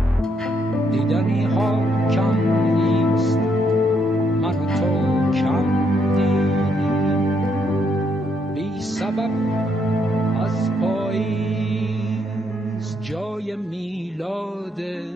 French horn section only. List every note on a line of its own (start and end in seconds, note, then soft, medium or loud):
0.19 0.68 E4 medium
0.72 1.26 D4 medium
1.24 2.30 C4 medium
2.33 3.40 E4 medium
3.40 3.93 A4 medium
3.94 4.47 E4 medium
4.47 5.01 D4 medium
5.00 5.53 C4 medium
5.54 6.61 B3 medium
6.61 7.66 D4 medium
7.69 8.22 G4 medium
8.23 8.59 D4 soft
8.75 12.82 A3 soft